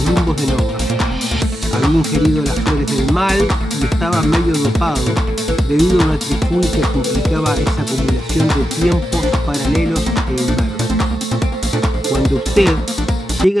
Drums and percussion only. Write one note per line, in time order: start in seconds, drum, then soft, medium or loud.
0.06 clap soft
0.06 closed hi-hat medium
0.06 tambourine soft
0.17 kick loud
0.17 clap loud
0.17 closed hi-hat medium
0.17 tambourine medium
0.27 tambourine soft
0.38 open hi-hat loud
0.38 tambourine loud
0.48 closed hi-hat medium
0.48 tambourine soft
0.58 kick loud
0.58 closed hi-hat medium
0.58 tambourine soft
0.70 tambourine soft
0.79 open hi-hat loud
0.79 tambourine medium
0.90 closed hi-hat medium
0.90 tambourine soft
0.99 kick loud
0.99 clap loud
0.99 closed hi-hat medium
0.99 tambourine soft
1.11 tambourine soft
1.21 open hi-hat loud
1.21 tambourine loud
1.31 closed hi-hat medium
1.31 tambourine soft
1.42 kick loud
1.42 closed hi-hat medium
1.42 ride medium
1.42 tambourine medium
1.42 crash medium
1.53 tambourine soft
1.62 open hi-hat loud
1.62 ride medium
1.62 tambourine medium
1.73 closed hi-hat medium
1.73 tambourine soft
1.83 kick loud
1.83 clap loud
1.83 closed hi-hat medium
1.83 ride medium
1.83 tambourine medium
1.94 tambourine soft
2.04 open hi-hat loud
2.04 ride medium
2.04 tambourine loud
2.15 closed hi-hat medium
2.15 tambourine soft
2.25 kick loud
2.25 closed hi-hat medium
2.25 ride medium
2.25 tambourine medium
2.36 tambourine soft
2.46 open hi-hat loud
2.46 ride medium
2.46 tambourine medium
2.56 closed hi-hat medium
2.56 tambourine soft
2.67 kick loud
2.67 clap loud
2.67 closed hi-hat medium
2.67 ride medium
2.67 tambourine soft
2.77 tambourine soft
2.88 open hi-hat loud
2.88 ride medium
2.88 tambourine loud
2.98 closed hi-hat medium
2.98 tambourine soft
3.08 kick loud
3.08 closed hi-hat medium
3.08 ride medium
3.08 tambourine medium
3.19 tambourine soft
3.29 open hi-hat loud
3.29 ride medium
3.29 tambourine loud
3.40 closed hi-hat medium
3.40 tambourine soft
3.50 kick loud
3.50 clap loud
3.50 closed hi-hat medium
3.50 ride medium
3.50 tambourine medium
3.60 tambourine soft
3.71 open hi-hat loud
3.71 ride medium
3.71 tambourine medium
3.81 closed hi-hat medium
3.81 tambourine soft
3.92 kick loud
3.92 closed hi-hat medium
3.92 ride medium
3.92 tambourine medium
4.03 tambourine soft
4.13 open hi-hat loud
4.13 ride medium
4.13 tambourine medium
4.23 closed hi-hat medium
4.23 tambourine soft
4.33 kick loud
4.33 clap loud
4.33 closed hi-hat medium
4.33 ride medium
4.33 tambourine medium
4.44 tambourine soft
4.54 open hi-hat loud
4.54 ride medium
4.54 tambourine loud
4.64 closed hi-hat medium
4.64 tambourine soft
4.75 kick loud
4.75 closed hi-hat medium
4.75 ride medium
4.75 tambourine soft
4.86 tambourine soft
4.95 open hi-hat loud
4.95 ride medium
4.95 tambourine loud
5.06 closed hi-hat medium
5.06 tambourine soft
5.16 kick loud
5.16 clap loud
5.16 closed hi-hat medium
5.16 ride medium
5.16 tambourine medium
5.27 tambourine soft
5.38 open hi-hat loud
5.38 ride medium
5.38 tambourine loud
5.48 closed hi-hat medium
5.48 tambourine soft
5.58 kick loud
5.58 closed hi-hat medium
5.58 ride medium
5.58 tambourine medium
5.69 tambourine soft
5.79 open hi-hat loud
5.79 ride medium
5.79 tambourine loud
5.89 closed hi-hat medium
5.89 tambourine soft
6.00 kick loud
6.00 clap loud
6.00 closed hi-hat medium
6.00 ride medium
6.00 tambourine medium
6.11 tambourine soft
6.21 open hi-hat loud
6.21 ride medium
6.21 tambourine loud
6.31 closed hi-hat medium
6.31 tambourine soft
6.42 kick loud
6.42 closed hi-hat medium
6.42 ride medium
6.42 tambourine soft
6.53 tambourine soft
6.63 open hi-hat loud
6.63 ride medium
6.63 tambourine loud
6.73 closed hi-hat medium
6.73 tambourine soft
6.83 kick loud
6.83 clap loud
6.83 closed hi-hat medium
6.83 ride medium
6.83 tambourine medium
6.94 tambourine soft
7.04 open hi-hat loud
7.04 ride medium
7.04 tambourine medium
7.15 closed hi-hat medium
7.15 tambourine soft
7.25 kick loud
7.25 closed hi-hat medium
7.25 ride medium
7.25 tambourine medium
7.36 tambourine soft
7.46 open hi-hat loud
7.46 ride medium
7.46 tambourine loud
7.56 closed hi-hat medium
7.56 tambourine soft
7.67 kick loud
7.67 clap loud
7.67 closed hi-hat medium
7.67 ride medium
7.67 tambourine medium
7.77 tambourine soft
7.87 open hi-hat loud
7.87 ride medium
7.87 tambourine loud
7.97 closed hi-hat medium
7.97 tambourine soft
8.08 kick loud
8.08 closed hi-hat medium
8.08 ride medium
8.08 tambourine medium
8.19 tambourine soft
8.29 open hi-hat loud
8.29 ride medium
8.29 tambourine medium
8.40 closed hi-hat medium
8.40 tambourine soft
8.50 kick loud
8.50 clap loud
8.50 closed hi-hat medium
8.50 ride medium
8.50 tambourine medium
8.61 tambourine soft
8.71 open hi-hat loud
8.71 ride medium
8.71 tambourine loud
8.81 closed hi-hat medium
8.81 tambourine soft
8.92 kick loud
8.92 closed hi-hat medium
8.92 ride medium
8.92 tambourine medium
9.02 tambourine soft
9.12 open hi-hat loud
9.12 ride medium
9.12 tambourine loud
9.23 closed hi-hat medium
9.23 tambourine soft
9.34 kick loud
9.34 clap loud
9.34 closed hi-hat medium
9.34 ride medium
9.34 tambourine medium
9.44 tambourine soft
9.54 open hi-hat loud
9.54 ride medium
9.54 tambourine loud
9.65 closed hi-hat medium
9.65 tambourine soft
9.75 kick loud
9.75 closed hi-hat medium
9.75 ride medium
9.75 tambourine soft
9.86 tambourine soft
9.96 open hi-hat loud
9.96 ride medium
9.96 tambourine loud
10.06 closed hi-hat medium
10.06 tambourine soft
10.17 kick loud
10.17 clap loud
10.17 closed hi-hat medium
10.17 ride medium
10.17 tambourine soft
10.27 tambourine soft
10.38 open hi-hat loud
10.38 ride medium
10.38 tambourine medium
10.48 closed hi-hat medium
10.48 tambourine soft
10.58 kick loud
10.58 closed hi-hat medium
10.58 ride medium
10.58 tambourine soft
10.69 tambourine soft
10.79 open hi-hat loud
10.79 ride medium
10.79 tambourine loud
10.90 closed hi-hat medium
10.90 tambourine soft
11.00 kick loud
11.00 clap loud
11.00 closed hi-hat medium
11.00 ride medium
11.00 tambourine medium
11.10 tambourine soft
11.21 open hi-hat loud
11.21 ride medium
11.21 tambourine medium
11.31 closed hi-hat medium
11.31 tambourine soft
11.42 kick loud
11.42 closed hi-hat medium
11.42 ride medium
11.42 tambourine medium
11.53 tambourine soft
11.63 open hi-hat loud
11.63 ride medium
11.63 tambourine medium
11.73 closed hi-hat medium
11.83 kick loud
11.83 clap loud
11.83 closed hi-hat medium
11.83 ride medium
11.83 tambourine soft
11.94 tambourine soft
12.04 open hi-hat loud
12.04 ride medium
12.04 tambourine medium
12.15 closed hi-hat medium
12.15 tambourine soft
12.25 kick loud
12.25 closed hi-hat medium
12.25 ride medium
12.25 tambourine medium
12.35 tambourine soft
12.46 open hi-hat loud
12.46 ride medium
12.46 tambourine medium
12.56 closed hi-hat medium
12.56 tambourine soft
12.67 kick loud
12.67 clap loud
12.67 closed hi-hat medium
12.67 ride medium
12.67 tambourine soft
12.76 tambourine soft
12.88 open hi-hat loud
12.88 ride medium
12.88 tambourine medium
12.98 closed hi-hat medium
12.98 tambourine soft
13.08 kick loud
13.08 closed hi-hat medium
13.08 ride medium
13.08 tambourine medium
13.20 tambourine soft
13.29 open hi-hat loud
13.29 ride medium
13.29 tambourine medium
13.39 clap soft
13.39 closed hi-hat medium
13.39 tambourine soft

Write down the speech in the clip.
limbos de Nova. Había ingerido las flores del mal y estaba medio dopado debido a una trifulca que implicaba esa acumulación de tiempos paralelos e inversos. Cuando usted llega